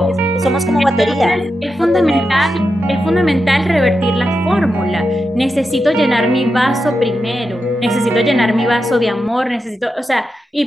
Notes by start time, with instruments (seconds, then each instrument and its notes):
Already playing: cello F#2, harp A#3, marimba C#5
0.19 clean electric guitar A#4
0.42 clean electric guitar F#4, marimba F#5
0.66 harp A#3
0.91 clean electric guitar C#4, marimba G#5
1.15 marimba A#4
1.86 cello F#2, marimba C#5
2.11 clean electric guitar G#4
2.35 clean electric guitar E4, marimba E5
2.58 harp G#3
2.83 clean electric guitar C#4, marimba F#5
3.07 marimba A#4
3.78 marimba C#5
4.02 clean electric guitar G#4
4.26 clean electric guitar E4, marimba E5
4.50 harp G#3
4.74 clean electric guitar C#4, marimba F#5
4.99 marimba A#4
5.70 cello B2, marimba B4
5.94 harp G#3, clean electric guitar A#4
6.18 clean electric guitar F#4, marimba D#5
6.42 harp A#3
6.66 clean electric guitar C#4, marimba F#5
6.91 marimba A#4
7.62 marimba B4
7.86 harp G#3, clean electric guitar A#4
8.11 clean electric guitar F#4, marimba D#5
8.34 harp A#3
8.58 clean electric guitar C#4, marimba F#5
8.83 marimba A#4